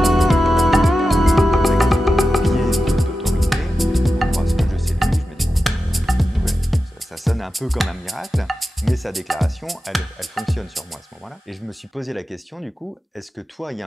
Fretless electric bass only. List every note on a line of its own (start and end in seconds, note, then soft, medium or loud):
0.00 0.26 E1 medium
0.30 0.67 E1 loud
0.73 0.81 E1 loud
1.10 1.32 E1 medium
1.37 1.80 E1 medium
1.80 2.00 B1 medium
2.07 2.41 E1 medium
2.45 2.82 E1 loud
2.87 2.96 E1 loud
3.25 3.47 E1 medium
3.52 3.89 E1 medium
3.94 4.14 B1 medium
4.21 4.55 E1 medium
4.59 4.96 E1 medium
5.01 5.10 E1 medium
5.39 5.61 E1 medium
5.66 6.03 E1 loud
6.08 6.28 B1 medium
6.35 6.69 E1 medium